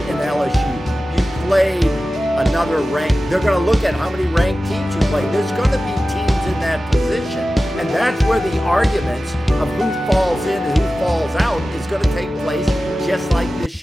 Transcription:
Already playing: D2 D3 F#3 B3 D4 F#4 B4
0.08 D4 F#4 B4 E5
0.21 B3 D4 F#4 B4 F#5, hi-hat pedal, open hi-hat
0.54 D3 F#3 B3 D4 F#4 G5, kick, hi-hat pedal, open hi-hat
0.73 F#5
0.86 F#5, floor tom, hi-hat pedal, open hi-hat
1.18 F#3 B3 D4 F#4, kick, snare, hi-hat pedal, open hi-hat, tambourine
1.36 floor tom
1.50 B3 D4 F#4, hi-hat pedal, open hi-hat
1.82 D2 D3 F#3 A3 D4 F#4 A4 D5, kick, hi-hat pedal, open hi-hat
2.14 E5, hi-hat pedal, open hi-hat
2.45 F#3 A3 D4 F#4 D5, kick, snare, hi-hat pedal, open hi-hat, tambourine
2.63 D4 F#4 A4
2.78 D4 F#4 A4, hi-hat pedal, open hi-hat
3.09 D3 F#3 A3 D4 F#4 A4, kick, hi-hat pedal, open hi-hat
3.42 D4 F#4 A4, floor tom, hi-hat pedal, open hi-hat
3.72 F#3 A3 D4 F#4, kick, snare, hi-hat pedal, open hi-hat, tambourine
3.92 floor tom
4.04 A3 D4 F#4, hi-hat pedal, open hi-hat
4.23 floor tom
4.37 G1 G2 D3 G3 B3 D4 G4 B4, kick, hi-hat pedal, open hi-hat
4.69 E5, hi-hat pedal, open hi-hat
5.01 G3 B3 D4 G4 D5, kick, snare, hi-hat pedal, open hi-hat, tambourine
5.19 D4 G4 A4 E5
5.32 G3 B3 D4 G4 A4 F#5, hi-hat pedal, open hi-hat
5.65 G2 D3 G3 B3 D4 G4 G5, kick, hi-hat pedal, open hi-hat
5.85 F#5
5.97 G5, floor tom, hi-hat pedal, open hi-hat
6.28 G3 B3 D4 G4, kick, snare, hi-hat pedal, open hi-hat, tambourine
6.47 floor tom
6.60 G3 B3 D4 G4, hi-hat pedal, open hi-hat
6.92 E2 E3 B3 E4 G4 B4, kick, hi-hat pedal, open hi-hat
7.24 E5, hi-hat pedal, open hi-hat
7.56 E3 B3 E4 G4 D5, kick, snare, hi-hat pedal, open hi-hat, tambourine
7.74 E4 G4 B4 E5
7.88 B3 E4 G4 A4 F#5, hi-hat pedal, open hi-hat
8.20 E3 B3 E4 G4 G5, kick, hi-hat pedal, open hi-hat
8.39 F#5
8.52 E4 G4 B4 G5, floor tom, hi-hat pedal, open hi-hat
8.83 E3 B3 E4 G4, kick, snare, hi-hat pedal, open hi-hat, tambourine
9.02 floor tom
9.15 B3 E4 G4, hi-hat pedal, open hi-hat
9.34 floor tom
9.47 D2 D3 F#3 B3 D4 F#4 B4 D5, kick, hi-hat pedal, open hi-hat
9.80 F#5, hi-hat pedal, open hi-hat
10.11 F#3 B3 D4 F#4, kick, snare, hi-hat pedal, open hi-hat, tambourine
10.30 D4 F#4 A4
10.43 B3 D4 F#4 B4 F#5, hi-hat pedal, open hi-hat
10.75 D3 F#3 B3 D4 F#4 E5, kick, hi-hat pedal, open hi-hat
11.08 D5, floor tom, hi-hat pedal, open hi-hat
11.39 F#3 B3 D4 F#4, kick, snare, hi-hat pedal, open hi-hat, tambourine
11.58 floor tom
11.71 B3 D4 F#4, hi-hat pedal, open hi-hat
12.03 D2 D3 F#3 A3 D4 F#4 A4, kick, hi-hat pedal, open hi-hat
12.36 D5, hi-hat pedal, open hi-hat
12.67 F#3 A3 D4 F#4 C#5, kick, snare, hi-hat pedal, open hi-hat, tambourine
12.86 D4 F#4 A4
12.99 D4 F#4 A4, hi-hat pedal, open hi-hat
13.31 B1 B2 F#3 A3 D4 F#4 A4 B4, kick, hi-hat pedal, open hi-hat
13.63 open hi-hat

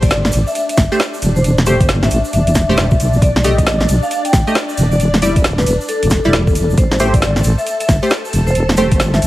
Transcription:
Already playing: D4 D5
0.03 G1 D5, kick, closed hi-hat, shaker
0.10 snare, closed hi-hat, shaker
0.25 snare, shaker
0.32 A1, open hi-hat, shaker
0.47 E5, shaker
0.55 closed hi-hat, shaker
0.69 E5, closed hi-hat, shaker
0.77 G1, kick, snare, open hi-hat, shaker
0.92 A3 G4 C5, shaker
1.00 snare, closed hi-hat, shaker
1.14 shaker
1.22 E1, open hi-hat, shaker
1.36 C5, shaker
1.44 closed hi-hat, shaker
1.58 snare, shaker
1.66 A3 G4 C5, open hi-hat, shaker
1.80 G1, kick, closed hi-hat, shaker
1.89 snare, closed hi-hat, shaker
2.03 E5, snare, shaker
2.11 A1, open hi-hat, shaker
2.24 shaker
2.33 E1 E5, closed hi-hat, shaker
2.47 closed hi-hat, shaker
2.55 kick, snare, open hi-hat, shaker
2.69 A3 G4 C5, shaker
2.77 snare, closed hi-hat, shaker
2.91 kick, shaker
3.00 B1, open hi-hat, shaker
3.13 G1, shaker
3.22 B1 D5, kick, closed hi-hat, shaker
3.36 snare, shaker
3.44 A3 G4 D#5, open hi-hat, shaker
3.58 A1 D#5, kick, closed hi-hat, shaker
3.66 snare, closed hi-hat, shaker
3.80 snare, shaker
3.89 B1, open hi-hat, shaker
4.03 F5, shaker
4.11 closed hi-hat, shaker
4.25 G5, closed hi-hat, shaker
4.33 A1, kick, snare, open hi-hat, shaker
4.47 A3 G4 D#5, shaker
4.55 snare, closed hi-hat, shaker
4.69 shaker
4.78 E1, open hi-hat, shaker
4.92 D5, shaker
5.00 closed hi-hat, shaker
5.14 snare, shaker
5.22 G3 E4 D5, open hi-hat, shaker
5.36 D1, kick, closed hi-hat, shaker
5.44 snare, closed hi-hat, shaker
5.58 B4, snare, shaker
5.66 E1, open hi-hat, shaker
5.81 shaker
5.88 A4, closed hi-hat, shaker
6.03 E1, closed hi-hat, shaker
6.10 kick, snare, open hi-hat, shaker
6.24 E1 G3 E4 D5, shaker
6.33 snare, closed hi-hat, shaker
6.47 kick, shaker
6.55 open hi-hat, shaker
6.70 shaker
6.78 A1 A4 C5 A5, kick, closed hi-hat, shaker
6.91 snare, shaker
6.99 A3 G4 C5, open hi-hat, shaker
7.14 G1 D5, kick, closed hi-hat, shaker
7.22 snare, closed hi-hat, shaker
7.36 snare, shaker
7.44 A1, open hi-hat, shaker
7.58 E5, shaker
7.66 closed hi-hat, shaker
7.80 E5, closed hi-hat, shaker
7.89 G1, kick, snare, open hi-hat, shaker
8.03 A3 G4 C5, shaker
8.10 snare, closed hi-hat, shaker
8.25 shaker
8.33 E1, open hi-hat, shaker
8.47 C5, shaker
8.55 closed hi-hat, shaker
8.69 snare, shaker
8.77 A3 G4 C5, open hi-hat, shaker
8.91 G1, kick, closed hi-hat, shaker
9.00 snare, closed hi-hat, shaker
9.14 E5, snare, shaker
9.22 A1, open hi-hat, shaker

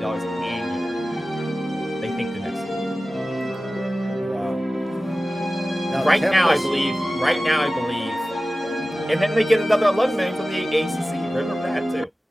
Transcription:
Already playing: F2 F3 A#3 C#4 F4 A#4 C#5
0.14 A#3 A#4 A#5
0.48 C4 F4 A#4 G#5
0.80 A#3 A#4
0.97 D#3
1.01 G3
1.06 A#3
1.11 D#2 A#3 G4 A#4 G5
1.15 D#2
1.46 G3 C4 A#4
1.79 A#3 G4 A#4
2.12 G3 A#4
2.44 C#2 A#3 G4 A#4 F5
2.77 G3 A#3 A#4
2.94 C3
2.98 G3
3.02 C4
3.07 C2 C4 E4 G4 E5
3.42 G3 G#3 C5
3.74 G3 G4 C5
4.09 G3 C5
4.40 C4 E4 G4 C5
4.74 G3 C5
4.88 F3
4.93 G3
4.98 C4
5.02 F2 G3 C4 F4 G#5
5.07 F2
5.40 G3 C5
5.71 F4 C5
6.04 G3 C5
6.36 F4 C5 C6
6.69 G3 C5
6.84 F3 A#3
6.93 C#4
6.98 C#4 F4 A#4 C#6
7.03 F2
7.35 A#3 C#5
7.67 F4 C#5 A#5
7.99 A#3 C#5 A#5
8.30 F4 C#5 G#5
8.63 A#3 C#5
8.79 D#3
8.83 A#3
8.88 D#4
8.92 D#2 G4 G5
8.96 D#2 D#4
9.29 A#3 D#5
9.62 G4 D#5
9.95 A#3 D#5
10.27 G4 D#5 G5
10.64 A#3 D#5
10.81 F3
10.85 G#3
10.90 C4
10.95 C4 G#4
10.99 F2 F5
11.33 G#3 C5
11.69 G#4 C5

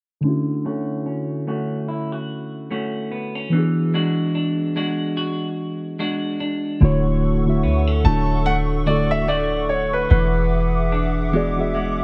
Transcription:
0.21 D3 A3
0.25 C#4 E4
0.29 F#4
0.65 A3 C#4 F#4
1.06 C#4
1.47 A3 C#4 F#4
1.88 E4
2.12 F#4
2.71 A3 C#4 F#4
3.12 B3
3.35 C#4
3.49 E3 B3
3.54 D4 F#4
3.58 G#4
3.94 G#3 D4 F#4
4.35 D4
4.76 G#3 D4 F#4
5.17 F#4
5.99 G#3 D4 F#4
6.40 D4
6.80 D1 D3 A3 E4 F#4 A4 F#5 C#6
6.84 C#5
7.45 D3 A3 E4 F#4
7.49 E5
7.63 D2 B3
7.87 C#4
8.03 D1 D3 A3 E4 F#4 A5
8.08 D4
8.46 A3 F#5
8.86 D3 A3 E4 F#4 D5
8.90 A4
9.11 E5
9.28 A3 F#4 D5
9.69 C#5
9.93 B4
10.10 E1 E3 G#4 B4 E5 D6
10.92 D4
11.32 E3 G#3 B3 F#4 G#4
11.36 D5
11.56 E3 B3 F#4 G#4
11.60 E5
11.74 G#3

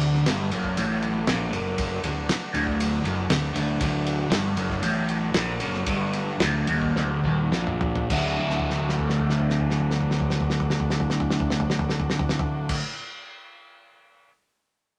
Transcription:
Already playing: D1 D2 F#3 A3 D4 F#4
0.01 ride, high conga
0.14 snare, high conga
0.26 G1 G2, snare, ride
0.51 F#1 F#2, ride, low conga
0.64 kick
0.77 A1 A2, ride, low conga
1.02 ride, low conga
1.16 high conga
1.27 A#1 A#2, snare, ride
1.53 F#1 F#2, ride, high conga
1.66 high conga
1.78 kick, ride
2.03 D1 D2, ride, high conga
2.29 snare, ride
2.53 D1 D2, ride, low conga
2.67 kick
2.80 ride, low conga
3.04 F#1 F#2, ride, low conga
3.17 high conga
3.29 D1 D2, snare, ride
3.54 D1 D2, ride, high conga, low conga
3.68 high conga
3.81 D1 D2, kick, ride
4.06 ride, high conga
4.18 high conga
4.30 G1 G2, snare, ride
4.56 F#1 F#2, ride, low conga
4.70 kick, snare
4.82 A1 A2, ride, low conga
5.08 ride, low conga
5.22 high conga
5.34 A#1 A#2, snare, ride
5.60 F#1 F#2, ride, high conga, low conga
5.73 snare, high conga
5.86 G1 G2, kick, ride
6.13 ride, high conga
6.28 high conga
6.40 D1 D2, snare, ride
6.67 D#1 D#2, ride, low conga
6.82 kick
6.95 D1 D2, snare, low conga
7.24 D#1 D#2, kick, low conga
7.39 high conga
7.52 A#1 A#2, snare
7.67 mid tom
7.81 floor tom, high conga, low conga
7.96 floor tom, high conga
8.09 D1 D2 A2 D3 F#3 A3 D4 F#4, kick, crash, high conga
8.13 F#4
8.40 floor tom
8.50 snare
8.59 floor tom
8.70 snare
8.80 floor tom
8.89 snare
8.99 floor tom
9.09 snare
9.19 floor tom
9.30 snare
9.39 floor tom
9.50 snare
9.60 floor tom
9.70 snare
9.80 floor tom
9.91 snare
10.01 floor tom
10.11 snare
10.20 floor tom
10.30 snare
10.40 floor tom
10.50 snare
10.60 floor tom
10.70 snare
10.80 floor tom
10.90 snare
11.00 floor tom
11.10 snare
11.20 floor tom
11.30 snare
11.40 floor tom
11.50 snare
11.60 floor tom
11.70 snare
11.79 floor tom
11.89 snare
12.00 floor tom
12.10 snare
12.19 floor tom
12.29 snare
12.39 floor tom
12.69 kick, crash

